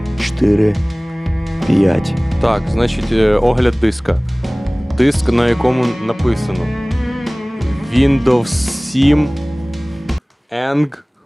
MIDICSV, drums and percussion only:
0, 0, Header, 1, 2, 480
1, 0, Start_track
1, 0, Key_signature, 4, "major"
1, 0, Tempo, 705882
1, 1578, Time_signature, 4, 2, 24, 8
1, 6924, End_track
2, 0, Start_track
2, 0, Title_t, "Drums"
2, 38, Note_on_c, 9, 51, 50
2, 106, Note_off_c, 9, 51, 0
2, 122, Note_on_c, 9, 44, 45
2, 122, Note_on_c, 9, 51, 65
2, 135, Note_on_c, 9, 38, 93
2, 190, Note_off_c, 9, 44, 0
2, 190, Note_off_c, 9, 51, 0
2, 203, Note_off_c, 9, 38, 0
2, 508, Note_on_c, 9, 51, 59
2, 517, Note_on_c, 9, 36, 86
2, 522, Note_on_c, 9, 38, 33
2, 576, Note_off_c, 9, 51, 0
2, 585, Note_off_c, 9, 36, 0
2, 590, Note_off_c, 9, 38, 0
2, 613, Note_on_c, 9, 51, 69
2, 681, Note_off_c, 9, 51, 0
2, 857, Note_on_c, 9, 36, 88
2, 925, Note_off_c, 9, 36, 0
2, 996, Note_on_c, 9, 51, 56
2, 1064, Note_off_c, 9, 51, 0
2, 1101, Note_on_c, 9, 44, 47
2, 1101, Note_on_c, 9, 51, 66
2, 1103, Note_on_c, 9, 38, 105
2, 1169, Note_off_c, 9, 44, 0
2, 1169, Note_off_c, 9, 51, 0
2, 1171, Note_off_c, 9, 38, 0
2, 1475, Note_on_c, 9, 51, 55
2, 1479, Note_on_c, 9, 36, 85
2, 1543, Note_off_c, 9, 51, 0
2, 1547, Note_off_c, 9, 36, 0
2, 1573, Note_on_c, 9, 51, 70
2, 1575, Note_on_c, 9, 36, 98
2, 1641, Note_off_c, 9, 51, 0
2, 1643, Note_off_c, 9, 36, 0
2, 1727, Note_on_c, 9, 38, 30
2, 1795, Note_off_c, 9, 38, 0
2, 1817, Note_on_c, 9, 36, 85
2, 1885, Note_off_c, 9, 36, 0
2, 1959, Note_on_c, 9, 51, 56
2, 2027, Note_off_c, 9, 51, 0
2, 2046, Note_on_c, 9, 44, 42
2, 2046, Note_on_c, 9, 51, 60
2, 2059, Note_on_c, 9, 38, 94
2, 2114, Note_off_c, 9, 44, 0
2, 2114, Note_off_c, 9, 51, 0
2, 2127, Note_off_c, 9, 38, 0
2, 2431, Note_on_c, 9, 51, 56
2, 2439, Note_on_c, 9, 36, 89
2, 2445, Note_on_c, 9, 38, 31
2, 2499, Note_off_c, 9, 51, 0
2, 2507, Note_off_c, 9, 36, 0
2, 2513, Note_off_c, 9, 38, 0
2, 2535, Note_on_c, 9, 51, 64
2, 2603, Note_off_c, 9, 51, 0
2, 2778, Note_on_c, 9, 36, 92
2, 2846, Note_off_c, 9, 36, 0
2, 2916, Note_on_c, 9, 51, 52
2, 2984, Note_off_c, 9, 51, 0
2, 3021, Note_on_c, 9, 44, 50
2, 3021, Note_on_c, 9, 51, 69
2, 3023, Note_on_c, 9, 38, 52
2, 3089, Note_off_c, 9, 44, 0
2, 3089, Note_off_c, 9, 51, 0
2, 3091, Note_off_c, 9, 38, 0
2, 3172, Note_on_c, 9, 45, 60
2, 3240, Note_off_c, 9, 45, 0
2, 3335, Note_on_c, 9, 43, 97
2, 3399, Note_on_c, 9, 51, 54
2, 3403, Note_off_c, 9, 43, 0
2, 3467, Note_off_c, 9, 51, 0
2, 3496, Note_on_c, 9, 51, 75
2, 3497, Note_on_c, 9, 36, 100
2, 3497, Note_on_c, 9, 49, 82
2, 3564, Note_off_c, 9, 51, 0
2, 3565, Note_off_c, 9, 36, 0
2, 3565, Note_off_c, 9, 49, 0
2, 3646, Note_on_c, 9, 38, 32
2, 3714, Note_off_c, 9, 38, 0
2, 3727, Note_on_c, 9, 51, 59
2, 3795, Note_off_c, 9, 51, 0
2, 3964, Note_on_c, 9, 44, 46
2, 3964, Note_on_c, 9, 51, 61
2, 3977, Note_on_c, 9, 38, 105
2, 4032, Note_off_c, 9, 44, 0
2, 4032, Note_off_c, 9, 51, 0
2, 4045, Note_off_c, 9, 38, 0
2, 4210, Note_on_c, 9, 51, 77
2, 4214, Note_on_c, 9, 36, 102
2, 4278, Note_off_c, 9, 51, 0
2, 4282, Note_off_c, 9, 36, 0
2, 4365, Note_on_c, 9, 38, 31
2, 4433, Note_off_c, 9, 38, 0
2, 4455, Note_on_c, 9, 51, 70
2, 4523, Note_off_c, 9, 51, 0
2, 4698, Note_on_c, 9, 36, 89
2, 4701, Note_on_c, 9, 51, 66
2, 4766, Note_off_c, 9, 36, 0
2, 4769, Note_off_c, 9, 51, 0
2, 4939, Note_on_c, 9, 44, 51
2, 4939, Note_on_c, 9, 51, 67
2, 4942, Note_on_c, 9, 38, 100
2, 5007, Note_off_c, 9, 44, 0
2, 5007, Note_off_c, 9, 51, 0
2, 5010, Note_off_c, 9, 38, 0
2, 5174, Note_on_c, 9, 36, 84
2, 5180, Note_on_c, 9, 51, 62
2, 5242, Note_off_c, 9, 36, 0
2, 5248, Note_off_c, 9, 51, 0
2, 5329, Note_on_c, 9, 38, 30
2, 5397, Note_off_c, 9, 38, 0
2, 5411, Note_on_c, 9, 51, 77
2, 5414, Note_on_c, 9, 36, 109
2, 5479, Note_off_c, 9, 51, 0
2, 5482, Note_off_c, 9, 36, 0
2, 5566, Note_on_c, 9, 38, 31
2, 5634, Note_off_c, 9, 38, 0
2, 5649, Note_on_c, 9, 51, 64
2, 5717, Note_off_c, 9, 51, 0
2, 5794, Note_on_c, 9, 36, 85
2, 5862, Note_off_c, 9, 36, 0
2, 5889, Note_on_c, 9, 44, 47
2, 5889, Note_on_c, 9, 51, 61
2, 5902, Note_on_c, 9, 38, 100
2, 5957, Note_off_c, 9, 44, 0
2, 5957, Note_off_c, 9, 51, 0
2, 5970, Note_off_c, 9, 38, 0
2, 6133, Note_on_c, 9, 51, 67
2, 6135, Note_on_c, 9, 36, 107
2, 6201, Note_off_c, 9, 51, 0
2, 6203, Note_off_c, 9, 36, 0
2, 6282, Note_on_c, 9, 38, 34
2, 6350, Note_off_c, 9, 38, 0
2, 6368, Note_on_c, 9, 51, 72
2, 6436, Note_off_c, 9, 51, 0
2, 6620, Note_on_c, 9, 51, 63
2, 6688, Note_off_c, 9, 51, 0
2, 6861, Note_on_c, 9, 44, 55
2, 6861, Note_on_c, 9, 51, 70
2, 6863, Note_on_c, 9, 38, 109
2, 6924, Note_off_c, 9, 38, 0
2, 6924, Note_off_c, 9, 44, 0
2, 6924, Note_off_c, 9, 51, 0
2, 6924, End_track
0, 0, End_of_file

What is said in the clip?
чотири, п'ять. Так, значить, е, огляд диска. Диск, на якому написано Windows 7 Eng